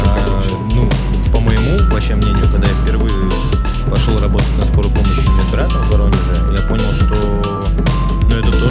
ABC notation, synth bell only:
X:1
M:4/4
L:1/8
Q:"Swing 16ths" 1/4=138
K:Am
V:1 name="Synth bell"
b4- b z2 f' | e'2 e'2 d'2 c'2 | e'4 z3 e' | c'2 d'2 e'2 f'2 |
e'2 d'2 c'3 f' |]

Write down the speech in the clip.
как вообще? Ну, по моему, вообще мнению, когда я впервые пошел работать на скорую помощь еще медбратом в Воронеже, я понял, что ну, это то,